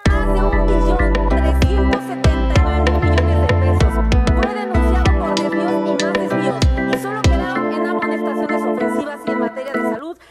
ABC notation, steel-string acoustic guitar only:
X:1
M:4/4
L:1/8
Q:1/4=96
K:Am
V:1 name="Steel-string acoustic guitar"
E, E B2 C, C2 [CEc] | D, D A2 A, B,2 [B,EA] | E, E B2 C, C2 [CEc] | z8 |]